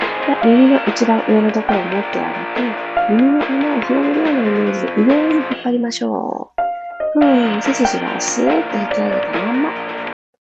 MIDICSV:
0, 0, Header, 1, 7, 480
1, 0, Start_track
1, 0, Tempo, 423729
1, 486, Time_signature, 4, 2, 24, 8
1, 11474, End_track
2, 0, Start_track
2, 0, Title_t, "Upright piano"
2, 0, Program_c, 0, 0
2, 0, Note_on_c, 0, 84, 84
2, 193, Note_off_c, 0, 84, 0
2, 474, Note_on_c, 0, 77, 75
2, 1910, Note_on_c, 0, 79, 92
2, 1964, Note_off_c, 0, 77, 0
2, 2836, Note_off_c, 0, 79, 0
2, 3359, Note_on_c, 0, 77, 97
2, 4042, Note_off_c, 0, 77, 0
2, 7455, Note_on_c, 0, 77, 81
2, 7929, Note_on_c, 0, 75, 72
2, 7952, Note_off_c, 0, 77, 0
2, 8170, Note_on_c, 0, 77, 85
2, 8182, Note_off_c, 0, 75, 0
2, 8890, Note_on_c, 0, 79, 101
2, 8915, Note_off_c, 0, 77, 0
2, 9339, Note_off_c, 0, 79, 0
2, 9594, Note_on_c, 0, 77, 83
2, 10090, Note_on_c, 0, 74, 86
2, 10099, Note_off_c, 0, 77, 0
2, 10297, Note_off_c, 0, 74, 0
2, 10314, Note_on_c, 0, 74, 83
2, 11235, Note_off_c, 0, 74, 0
2, 11474, End_track
3, 0, Start_track
3, 0, Title_t, "Transistor combo organ"
3, 0, Program_c, 1, 18
3, 0, Note_on_c, 1, 68, 70
3, 0, Note_on_c, 1, 72, 61
3, 0, Note_on_c, 1, 75, 59
3, 0, Note_on_c, 1, 84, 74
3, 470, Note_off_c, 1, 72, 0
3, 470, Note_off_c, 1, 84, 0
3, 471, Note_off_c, 1, 68, 0
3, 483, Note_off_c, 1, 75, 0
3, 11474, End_track
4, 0, Start_track
4, 0, Title_t, "Clean electric guitar"
4, 0, Program_c, 2, 27
4, 9137, Note_on_c, 2, 65, 70
4, 9375, Note_on_c, 2, 58, 65
4, 9842, Note_off_c, 2, 65, 0
4, 9847, Note_on_c, 2, 65, 70
4, 10572, Note_off_c, 2, 58, 0
4, 11046, Note_off_c, 2, 65, 0
4, 11051, Note_on_c, 2, 65, 68
4, 11293, Note_on_c, 2, 58, 65
4, 11474, Note_off_c, 2, 58, 0
4, 11474, Note_off_c, 2, 65, 0
4, 11474, End_track
5, 0, Start_track
5, 0, Title_t, "Overdriven electric guitar"
5, 0, Program_c, 3, 29
5, 0, Note_on_c, 3, 44, 95
5, 0, Note_on_c, 3, 51, 103
5, 4, Note_on_c, 3, 56, 103
5, 6, Note_on_c, 3, 63, 109
5, 7, Note_on_c, 3, 60, 93
5, 15, Note_on_c, 3, 68, 105
5, 217, Note_off_c, 3, 44, 0
5, 221, Note_off_c, 3, 51, 0
5, 227, Note_off_c, 3, 56, 0
5, 230, Note_on_c, 3, 44, 75
5, 231, Note_off_c, 3, 60, 0
5, 232, Note_off_c, 3, 63, 0
5, 234, Note_on_c, 3, 51, 85
5, 237, Note_off_c, 3, 68, 0
5, 240, Note_on_c, 3, 56, 89
5, 245, Note_on_c, 3, 60, 85
5, 245, Note_on_c, 3, 63, 84
5, 250, Note_on_c, 3, 68, 98
5, 464, Note_off_c, 3, 44, 0
5, 466, Note_off_c, 3, 51, 0
5, 469, Note_off_c, 3, 56, 0
5, 471, Note_off_c, 3, 60, 0
5, 471, Note_off_c, 3, 63, 0
5, 473, Note_on_c, 3, 46, 69
5, 474, Note_off_c, 3, 68, 0
5, 478, Note_on_c, 3, 53, 77
5, 483, Note_on_c, 3, 58, 76
5, 489, Note_on_c, 3, 62, 82
5, 494, Note_on_c, 3, 65, 77
5, 497, Note_on_c, 3, 70, 93
5, 712, Note_off_c, 3, 70, 0
5, 716, Note_on_c, 3, 70, 57
5, 719, Note_off_c, 3, 65, 0
5, 724, Note_on_c, 3, 65, 59
5, 727, Note_off_c, 3, 62, 0
5, 731, Note_on_c, 3, 62, 50
5, 737, Note_off_c, 3, 58, 0
5, 741, Note_on_c, 3, 58, 47
5, 944, Note_off_c, 3, 46, 0
5, 948, Note_on_c, 3, 46, 75
5, 951, Note_off_c, 3, 53, 0
5, 955, Note_on_c, 3, 53, 74
5, 956, Note_off_c, 3, 58, 0
5, 961, Note_on_c, 3, 58, 78
5, 962, Note_off_c, 3, 62, 0
5, 966, Note_off_c, 3, 65, 0
5, 967, Note_on_c, 3, 62, 81
5, 970, Note_off_c, 3, 70, 0
5, 971, Note_on_c, 3, 65, 84
5, 974, Note_on_c, 3, 70, 79
5, 1186, Note_off_c, 3, 70, 0
5, 1190, Note_on_c, 3, 70, 64
5, 1198, Note_off_c, 3, 65, 0
5, 1202, Note_on_c, 3, 65, 58
5, 1205, Note_off_c, 3, 62, 0
5, 1210, Note_on_c, 3, 62, 57
5, 1212, Note_off_c, 3, 58, 0
5, 1217, Note_on_c, 3, 58, 48
5, 1902, Note_off_c, 3, 58, 0
5, 1912, Note_off_c, 3, 62, 0
5, 1915, Note_on_c, 3, 58, 60
5, 1923, Note_off_c, 3, 70, 0
5, 1926, Note_on_c, 3, 62, 61
5, 1927, Note_off_c, 3, 65, 0
5, 1932, Note_on_c, 3, 65, 76
5, 1936, Note_on_c, 3, 70, 69
5, 2145, Note_off_c, 3, 70, 0
5, 2158, Note_on_c, 3, 70, 65
5, 2166, Note_off_c, 3, 62, 0
5, 2166, Note_off_c, 3, 65, 0
5, 2171, Note_on_c, 3, 65, 60
5, 2173, Note_off_c, 3, 58, 0
5, 2180, Note_on_c, 3, 62, 50
5, 2187, Note_on_c, 3, 58, 48
5, 2399, Note_off_c, 3, 46, 0
5, 2399, Note_off_c, 3, 58, 0
5, 2404, Note_off_c, 3, 62, 0
5, 2404, Note_on_c, 3, 46, 81
5, 2405, Note_off_c, 3, 53, 0
5, 2410, Note_on_c, 3, 53, 70
5, 2412, Note_off_c, 3, 70, 0
5, 2413, Note_on_c, 3, 58, 80
5, 2418, Note_off_c, 3, 65, 0
5, 2418, Note_on_c, 3, 62, 84
5, 2423, Note_on_c, 3, 65, 81
5, 2426, Note_on_c, 3, 70, 86
5, 2629, Note_off_c, 3, 70, 0
5, 2642, Note_on_c, 3, 70, 64
5, 2643, Note_off_c, 3, 62, 0
5, 2646, Note_off_c, 3, 65, 0
5, 2651, Note_off_c, 3, 58, 0
5, 2651, Note_on_c, 3, 65, 55
5, 2656, Note_on_c, 3, 62, 52
5, 2664, Note_on_c, 3, 58, 49
5, 2867, Note_off_c, 3, 46, 0
5, 2881, Note_on_c, 3, 46, 69
5, 2882, Note_off_c, 3, 53, 0
5, 2882, Note_off_c, 3, 58, 0
5, 2885, Note_off_c, 3, 62, 0
5, 2887, Note_on_c, 3, 53, 79
5, 2890, Note_off_c, 3, 70, 0
5, 2896, Note_on_c, 3, 58, 74
5, 2898, Note_off_c, 3, 65, 0
5, 2898, Note_on_c, 3, 62, 85
5, 2903, Note_on_c, 3, 65, 78
5, 2903, Note_on_c, 3, 70, 85
5, 3110, Note_off_c, 3, 70, 0
5, 3124, Note_on_c, 3, 70, 61
5, 3128, Note_off_c, 3, 62, 0
5, 3130, Note_off_c, 3, 65, 0
5, 3133, Note_off_c, 3, 58, 0
5, 3134, Note_on_c, 3, 65, 58
5, 3142, Note_on_c, 3, 62, 59
5, 3146, Note_on_c, 3, 58, 52
5, 3367, Note_off_c, 3, 46, 0
5, 3833, Note_off_c, 3, 58, 0
5, 3844, Note_off_c, 3, 62, 0
5, 3847, Note_on_c, 3, 58, 71
5, 3857, Note_on_c, 3, 62, 68
5, 3858, Note_off_c, 3, 70, 0
5, 3859, Note_off_c, 3, 65, 0
5, 3864, Note_on_c, 3, 65, 82
5, 3872, Note_on_c, 3, 70, 81
5, 4068, Note_off_c, 3, 70, 0
5, 4082, Note_on_c, 3, 70, 65
5, 4084, Note_off_c, 3, 65, 0
5, 4086, Note_off_c, 3, 62, 0
5, 4088, Note_on_c, 3, 65, 60
5, 4091, Note_off_c, 3, 58, 0
5, 4100, Note_on_c, 3, 62, 59
5, 4105, Note_on_c, 3, 58, 51
5, 4314, Note_off_c, 3, 70, 0
5, 4315, Note_off_c, 3, 58, 0
5, 4320, Note_on_c, 3, 56, 78
5, 4323, Note_off_c, 3, 62, 0
5, 4329, Note_on_c, 3, 60, 81
5, 4331, Note_off_c, 3, 65, 0
5, 4336, Note_on_c, 3, 65, 96
5, 4341, Note_on_c, 3, 72, 89
5, 4549, Note_off_c, 3, 72, 0
5, 4562, Note_on_c, 3, 72, 66
5, 4563, Note_off_c, 3, 65, 0
5, 4573, Note_off_c, 3, 60, 0
5, 4576, Note_on_c, 3, 65, 56
5, 4587, Note_on_c, 3, 60, 51
5, 4788, Note_off_c, 3, 56, 0
5, 4798, Note_off_c, 3, 60, 0
5, 4801, Note_on_c, 3, 56, 79
5, 4806, Note_off_c, 3, 65, 0
5, 4812, Note_off_c, 3, 72, 0
5, 4812, Note_on_c, 3, 60, 77
5, 4819, Note_on_c, 3, 65, 96
5, 4826, Note_on_c, 3, 72, 95
5, 5029, Note_off_c, 3, 72, 0
5, 5042, Note_off_c, 3, 65, 0
5, 5043, Note_on_c, 3, 72, 63
5, 5051, Note_off_c, 3, 60, 0
5, 5056, Note_on_c, 3, 65, 62
5, 5064, Note_on_c, 3, 60, 50
5, 5290, Note_off_c, 3, 56, 0
5, 5765, Note_off_c, 3, 60, 0
5, 5767, Note_on_c, 3, 56, 68
5, 5769, Note_off_c, 3, 65, 0
5, 5778, Note_off_c, 3, 72, 0
5, 5779, Note_on_c, 3, 60, 70
5, 5783, Note_on_c, 3, 65, 78
5, 5792, Note_on_c, 3, 72, 76
5, 5996, Note_off_c, 3, 72, 0
5, 6006, Note_off_c, 3, 65, 0
5, 6009, Note_on_c, 3, 72, 64
5, 6018, Note_off_c, 3, 60, 0
5, 6019, Note_on_c, 3, 65, 61
5, 6031, Note_on_c, 3, 60, 55
5, 6239, Note_off_c, 3, 56, 0
5, 6240, Note_off_c, 3, 72, 0
5, 6245, Note_off_c, 3, 65, 0
5, 6251, Note_off_c, 3, 60, 0
5, 6817, Note_off_c, 3, 53, 0
5, 8169, Note_on_c, 3, 46, 83
5, 8176, Note_on_c, 3, 50, 78
5, 8179, Note_on_c, 3, 53, 95
5, 8187, Note_on_c, 3, 58, 76
5, 8190, Note_on_c, 3, 62, 97
5, 8195, Note_on_c, 3, 70, 93
5, 8411, Note_off_c, 3, 70, 0
5, 8416, Note_on_c, 3, 70, 68
5, 8422, Note_off_c, 3, 62, 0
5, 8427, Note_on_c, 3, 62, 60
5, 8428, Note_off_c, 3, 58, 0
5, 8432, Note_on_c, 3, 58, 49
5, 8435, Note_off_c, 3, 53, 0
5, 8439, Note_on_c, 3, 53, 54
5, 8648, Note_off_c, 3, 53, 0
5, 8652, Note_on_c, 3, 53, 69
5, 8657, Note_off_c, 3, 50, 0
5, 8661, Note_off_c, 3, 58, 0
5, 8665, Note_on_c, 3, 58, 64
5, 8670, Note_off_c, 3, 62, 0
5, 8674, Note_on_c, 3, 62, 72
5, 8677, Note_off_c, 3, 70, 0
5, 8682, Note_on_c, 3, 70, 72
5, 8889, Note_off_c, 3, 70, 0
5, 8894, Note_on_c, 3, 70, 61
5, 8898, Note_off_c, 3, 62, 0
5, 8902, Note_on_c, 3, 62, 60
5, 8908, Note_off_c, 3, 58, 0
5, 8913, Note_on_c, 3, 58, 59
5, 8915, Note_off_c, 3, 53, 0
5, 8919, Note_on_c, 3, 53, 54
5, 9599, Note_off_c, 3, 46, 0
5, 9604, Note_off_c, 3, 58, 0
5, 9604, Note_on_c, 3, 46, 85
5, 9609, Note_off_c, 3, 53, 0
5, 9610, Note_on_c, 3, 50, 79
5, 9611, Note_off_c, 3, 62, 0
5, 9613, Note_on_c, 3, 53, 94
5, 9614, Note_off_c, 3, 70, 0
5, 9618, Note_on_c, 3, 58, 90
5, 9625, Note_on_c, 3, 62, 93
5, 9627, Note_on_c, 3, 70, 86
5, 9837, Note_off_c, 3, 70, 0
5, 9847, Note_off_c, 3, 62, 0
5, 9851, Note_on_c, 3, 70, 66
5, 9858, Note_off_c, 3, 58, 0
5, 9860, Note_on_c, 3, 62, 58
5, 9872, Note_on_c, 3, 58, 55
5, 9875, Note_off_c, 3, 53, 0
5, 9880, Note_on_c, 3, 53, 48
5, 10077, Note_off_c, 3, 46, 0
5, 10085, Note_off_c, 3, 50, 0
5, 10091, Note_on_c, 3, 46, 92
5, 10097, Note_off_c, 3, 58, 0
5, 10098, Note_off_c, 3, 53, 0
5, 10099, Note_on_c, 3, 50, 86
5, 10101, Note_off_c, 3, 62, 0
5, 10103, Note_on_c, 3, 53, 88
5, 10104, Note_off_c, 3, 70, 0
5, 10111, Note_on_c, 3, 58, 98
5, 10115, Note_on_c, 3, 62, 89
5, 10117, Note_on_c, 3, 70, 100
5, 10317, Note_off_c, 3, 70, 0
5, 10326, Note_off_c, 3, 62, 0
5, 10330, Note_on_c, 3, 70, 64
5, 10336, Note_off_c, 3, 58, 0
5, 10339, Note_on_c, 3, 62, 65
5, 10350, Note_off_c, 3, 53, 0
5, 10350, Note_on_c, 3, 58, 60
5, 10355, Note_on_c, 3, 53, 55
5, 10565, Note_off_c, 3, 58, 0
5, 10566, Note_off_c, 3, 53, 0
5, 10570, Note_on_c, 3, 53, 68
5, 10571, Note_off_c, 3, 46, 0
5, 10572, Note_off_c, 3, 62, 0
5, 10575, Note_off_c, 3, 50, 0
5, 10579, Note_on_c, 3, 58, 67
5, 10582, Note_off_c, 3, 70, 0
5, 10586, Note_on_c, 3, 62, 72
5, 10596, Note_on_c, 3, 70, 77
5, 10803, Note_off_c, 3, 70, 0
5, 10814, Note_off_c, 3, 62, 0
5, 10817, Note_on_c, 3, 70, 73
5, 10820, Note_off_c, 3, 58, 0
5, 10827, Note_on_c, 3, 62, 65
5, 10834, Note_on_c, 3, 58, 58
5, 10837, Note_off_c, 3, 53, 0
5, 10841, Note_on_c, 3, 53, 58
5, 11474, Note_off_c, 3, 53, 0
5, 11474, Note_off_c, 3, 58, 0
5, 11474, Note_off_c, 3, 62, 0
5, 11474, Note_off_c, 3, 70, 0
5, 11474, End_track
6, 0, Start_track
6, 0, Title_t, "Picked electric bass"
6, 0, Program_c, 4, 34
6, 6, Note_on_c, 4, 32, 95
6, 180, Note_off_c, 4, 32, 0
6, 253, Note_on_c, 4, 32, 81
6, 424, Note_off_c, 4, 32, 0
6, 4334, Note_on_c, 4, 32, 87
6, 4544, Note_off_c, 4, 32, 0
6, 4567, Note_on_c, 4, 32, 83
6, 4780, Note_off_c, 4, 32, 0
6, 4801, Note_on_c, 4, 32, 83
6, 5018, Note_off_c, 4, 32, 0
6, 5045, Note_on_c, 4, 39, 80
6, 5260, Note_off_c, 4, 39, 0
6, 5280, Note_on_c, 4, 32, 77
6, 5497, Note_off_c, 4, 32, 0
6, 5527, Note_on_c, 4, 41, 74
6, 5741, Note_off_c, 4, 41, 0
6, 5772, Note_on_c, 4, 32, 82
6, 5984, Note_off_c, 4, 32, 0
6, 6011, Note_on_c, 4, 32, 72
6, 6224, Note_off_c, 4, 32, 0
6, 8180, Note_on_c, 4, 34, 90
6, 8354, Note_off_c, 4, 34, 0
6, 8427, Note_on_c, 4, 34, 86
6, 8599, Note_off_c, 4, 34, 0
6, 8662, Note_on_c, 4, 34, 88
6, 8835, Note_off_c, 4, 34, 0
6, 8896, Note_on_c, 4, 34, 86
6, 9071, Note_off_c, 4, 34, 0
6, 9139, Note_on_c, 4, 34, 85
6, 9487, Note_off_c, 4, 34, 0
6, 9609, Note_on_c, 4, 34, 82
6, 9786, Note_off_c, 4, 34, 0
6, 9854, Note_on_c, 4, 34, 70
6, 10029, Note_off_c, 4, 34, 0
6, 10101, Note_on_c, 4, 34, 88
6, 10273, Note_off_c, 4, 34, 0
6, 10326, Note_on_c, 4, 34, 86
6, 10503, Note_off_c, 4, 34, 0
6, 10573, Note_on_c, 4, 34, 83
6, 10747, Note_off_c, 4, 34, 0
6, 10819, Note_on_c, 4, 34, 83
6, 10991, Note_off_c, 4, 34, 0
6, 11052, Note_on_c, 4, 34, 78
6, 11226, Note_off_c, 4, 34, 0
6, 11296, Note_on_c, 4, 34, 73
6, 11468, Note_off_c, 4, 34, 0
6, 11474, End_track
7, 0, Start_track
7, 0, Title_t, "Drums"
7, 10, Note_on_c, 9, 51, 103
7, 15, Note_on_c, 9, 39, 102
7, 23, Note_on_c, 9, 38, 117
7, 123, Note_off_c, 9, 51, 0
7, 129, Note_off_c, 9, 39, 0
7, 136, Note_off_c, 9, 38, 0
7, 260, Note_on_c, 9, 51, 76
7, 373, Note_off_c, 9, 51, 0
7, 492, Note_on_c, 9, 36, 104
7, 493, Note_on_c, 9, 49, 84
7, 605, Note_off_c, 9, 36, 0
7, 606, Note_off_c, 9, 49, 0
7, 736, Note_on_c, 9, 42, 56
7, 849, Note_off_c, 9, 42, 0
7, 860, Note_on_c, 9, 42, 62
7, 974, Note_off_c, 9, 42, 0
7, 977, Note_on_c, 9, 42, 60
7, 989, Note_on_c, 9, 38, 93
7, 1090, Note_off_c, 9, 42, 0
7, 1102, Note_off_c, 9, 38, 0
7, 1213, Note_on_c, 9, 42, 56
7, 1327, Note_off_c, 9, 42, 0
7, 1339, Note_on_c, 9, 42, 59
7, 1452, Note_off_c, 9, 42, 0
7, 1457, Note_on_c, 9, 42, 55
7, 1570, Note_off_c, 9, 42, 0
7, 1691, Note_on_c, 9, 36, 74
7, 1694, Note_on_c, 9, 42, 55
7, 1804, Note_off_c, 9, 36, 0
7, 1807, Note_off_c, 9, 42, 0
7, 1814, Note_on_c, 9, 42, 55
7, 1927, Note_off_c, 9, 42, 0
7, 1935, Note_on_c, 9, 42, 57
7, 1947, Note_on_c, 9, 38, 93
7, 2048, Note_off_c, 9, 42, 0
7, 2061, Note_off_c, 9, 38, 0
7, 2174, Note_on_c, 9, 36, 79
7, 2179, Note_on_c, 9, 42, 54
7, 2192, Note_on_c, 9, 38, 30
7, 2287, Note_off_c, 9, 36, 0
7, 2293, Note_off_c, 9, 42, 0
7, 2296, Note_on_c, 9, 42, 48
7, 2305, Note_off_c, 9, 38, 0
7, 2409, Note_off_c, 9, 42, 0
7, 2413, Note_on_c, 9, 36, 96
7, 2414, Note_on_c, 9, 42, 53
7, 2526, Note_off_c, 9, 36, 0
7, 2527, Note_off_c, 9, 42, 0
7, 2650, Note_on_c, 9, 42, 52
7, 2764, Note_off_c, 9, 42, 0
7, 2889, Note_on_c, 9, 42, 51
7, 2901, Note_on_c, 9, 38, 90
7, 3002, Note_off_c, 9, 42, 0
7, 3015, Note_off_c, 9, 38, 0
7, 3140, Note_on_c, 9, 42, 54
7, 3253, Note_off_c, 9, 42, 0
7, 3378, Note_on_c, 9, 42, 53
7, 3491, Note_off_c, 9, 42, 0
7, 3613, Note_on_c, 9, 36, 76
7, 3616, Note_on_c, 9, 42, 55
7, 3726, Note_off_c, 9, 36, 0
7, 3729, Note_off_c, 9, 42, 0
7, 3850, Note_on_c, 9, 42, 57
7, 3863, Note_on_c, 9, 38, 100
7, 3964, Note_off_c, 9, 42, 0
7, 3976, Note_off_c, 9, 38, 0
7, 4092, Note_on_c, 9, 36, 75
7, 4094, Note_on_c, 9, 42, 55
7, 4106, Note_on_c, 9, 38, 29
7, 4205, Note_off_c, 9, 36, 0
7, 4205, Note_off_c, 9, 42, 0
7, 4205, Note_on_c, 9, 42, 51
7, 4220, Note_off_c, 9, 38, 0
7, 4318, Note_off_c, 9, 42, 0
7, 4324, Note_on_c, 9, 42, 59
7, 4329, Note_on_c, 9, 36, 103
7, 4437, Note_off_c, 9, 42, 0
7, 4443, Note_off_c, 9, 36, 0
7, 4563, Note_on_c, 9, 42, 58
7, 4676, Note_off_c, 9, 42, 0
7, 4687, Note_on_c, 9, 42, 64
7, 4800, Note_off_c, 9, 42, 0
7, 4807, Note_on_c, 9, 42, 55
7, 4820, Note_on_c, 9, 38, 97
7, 4921, Note_off_c, 9, 42, 0
7, 4933, Note_off_c, 9, 38, 0
7, 5038, Note_on_c, 9, 42, 57
7, 5151, Note_off_c, 9, 42, 0
7, 5162, Note_on_c, 9, 42, 59
7, 5275, Note_off_c, 9, 42, 0
7, 5285, Note_on_c, 9, 42, 61
7, 5399, Note_off_c, 9, 42, 0
7, 5516, Note_on_c, 9, 42, 56
7, 5527, Note_on_c, 9, 36, 74
7, 5629, Note_off_c, 9, 42, 0
7, 5641, Note_off_c, 9, 36, 0
7, 5643, Note_on_c, 9, 42, 60
7, 5757, Note_off_c, 9, 42, 0
7, 5761, Note_on_c, 9, 42, 57
7, 5773, Note_on_c, 9, 38, 102
7, 5874, Note_off_c, 9, 42, 0
7, 5887, Note_off_c, 9, 38, 0
7, 6007, Note_on_c, 9, 42, 62
7, 6011, Note_on_c, 9, 36, 79
7, 6120, Note_off_c, 9, 42, 0
7, 6124, Note_off_c, 9, 36, 0
7, 6125, Note_on_c, 9, 42, 54
7, 6238, Note_off_c, 9, 42, 0
7, 6243, Note_on_c, 9, 49, 81
7, 6250, Note_on_c, 9, 36, 93
7, 6356, Note_off_c, 9, 49, 0
7, 6363, Note_off_c, 9, 36, 0
7, 8180, Note_on_c, 9, 36, 102
7, 8181, Note_on_c, 9, 49, 89
7, 8293, Note_off_c, 9, 36, 0
7, 8294, Note_off_c, 9, 49, 0
7, 8420, Note_on_c, 9, 42, 57
7, 8534, Note_off_c, 9, 42, 0
7, 8541, Note_on_c, 9, 36, 83
7, 8654, Note_off_c, 9, 36, 0
7, 8663, Note_on_c, 9, 39, 87
7, 8664, Note_on_c, 9, 42, 55
7, 8677, Note_on_c, 9, 38, 91
7, 8776, Note_off_c, 9, 39, 0
7, 8778, Note_off_c, 9, 42, 0
7, 8790, Note_off_c, 9, 38, 0
7, 8904, Note_on_c, 9, 42, 60
7, 9017, Note_off_c, 9, 42, 0
7, 9144, Note_on_c, 9, 42, 58
7, 9257, Note_off_c, 9, 42, 0
7, 9379, Note_on_c, 9, 36, 81
7, 9380, Note_on_c, 9, 42, 61
7, 9492, Note_off_c, 9, 36, 0
7, 9493, Note_off_c, 9, 42, 0
7, 9502, Note_on_c, 9, 42, 60
7, 9615, Note_off_c, 9, 42, 0
7, 9616, Note_on_c, 9, 42, 61
7, 9629, Note_on_c, 9, 38, 102
7, 9633, Note_on_c, 9, 39, 85
7, 9730, Note_off_c, 9, 42, 0
7, 9742, Note_off_c, 9, 38, 0
7, 9746, Note_off_c, 9, 39, 0
7, 9856, Note_on_c, 9, 42, 62
7, 9969, Note_off_c, 9, 42, 0
7, 10092, Note_on_c, 9, 42, 60
7, 10096, Note_on_c, 9, 36, 106
7, 10206, Note_off_c, 9, 42, 0
7, 10210, Note_off_c, 9, 36, 0
7, 10334, Note_on_c, 9, 42, 54
7, 10447, Note_off_c, 9, 42, 0
7, 10455, Note_on_c, 9, 36, 82
7, 10568, Note_off_c, 9, 36, 0
7, 10570, Note_on_c, 9, 42, 52
7, 10579, Note_on_c, 9, 39, 92
7, 10583, Note_on_c, 9, 38, 96
7, 10684, Note_off_c, 9, 42, 0
7, 10693, Note_off_c, 9, 39, 0
7, 10696, Note_off_c, 9, 38, 0
7, 10806, Note_on_c, 9, 42, 53
7, 10920, Note_off_c, 9, 42, 0
7, 11052, Note_on_c, 9, 42, 52
7, 11165, Note_off_c, 9, 42, 0
7, 11189, Note_on_c, 9, 38, 33
7, 11297, Note_on_c, 9, 42, 56
7, 11302, Note_off_c, 9, 38, 0
7, 11406, Note_off_c, 9, 42, 0
7, 11406, Note_on_c, 9, 42, 51
7, 11410, Note_on_c, 9, 36, 73
7, 11474, Note_off_c, 9, 36, 0
7, 11474, Note_off_c, 9, 42, 0
7, 11474, End_track
0, 0, End_of_file